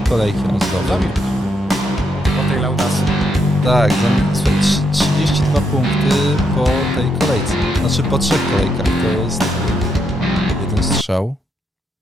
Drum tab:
HH |o---o---o---o---|o---o---o---o---|o---o---o---o---|o---o---o---o---|
SD |----o-------o---|----o-------o---|----o--o----o---|----o-------o---|
BD |o-----ooo-----o-|o-----ooo-----o-|o-----ooo-----o-|o-----ooo-----o-|

HH |o---o-----------|
SD |----o--o-------o|
BD |o-----oooo-oo-o-|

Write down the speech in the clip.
kolejki on zdobył. Zamiłeś. Po tej laudacji. Tak, słuchaj, 32 punkty po tej kolejce. Znaczy po trzech kolejkach. To jest y, jeden strzał,